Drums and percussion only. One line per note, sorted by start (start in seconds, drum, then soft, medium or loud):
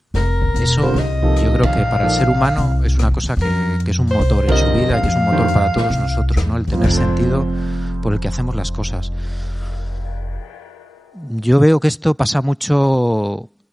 0.15 snare soft
0.15 open hi-hat soft
0.42 kick soft
0.56 closed hi-hat soft
0.82 open hi-hat soft
0.96 snare soft
0.96 open hi-hat soft
1.23 kick soft
1.36 cross-stick soft
1.36 closed hi-hat soft
1.63 kick medium
1.63 ride medium
2.18 closed hi-hat soft
2.44 open hi-hat soft
2.58 open hi-hat soft
2.99 cross-stick medium
2.99 closed hi-hat soft
3.26 open hi-hat soft
3.39 open hi-hat soft
3.80 closed hi-hat soft
4.07 open hi-hat soft
4.21 open hi-hat soft
4.48 kick medium
4.48 ride medium
5.05 open hi-hat soft
5.48 closed hi-hat soft
5.77 snare soft
5.92 open hi-hat soft
6.37 cross-stick medium
6.37 snare soft
6.37 closed hi-hat soft
6.67 kick soft
6.67 open hi-hat soft
6.84 kick medium
6.84 crash medium
7.15 cymbal swell soft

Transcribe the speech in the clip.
Eso yo creo que para el ser humano es una cosa que, es un motor en su vida y que es un motor para todos nosotros, ¿no? El tener sentido por el que hacemos las cosas. Yo veo que esto pasa mucho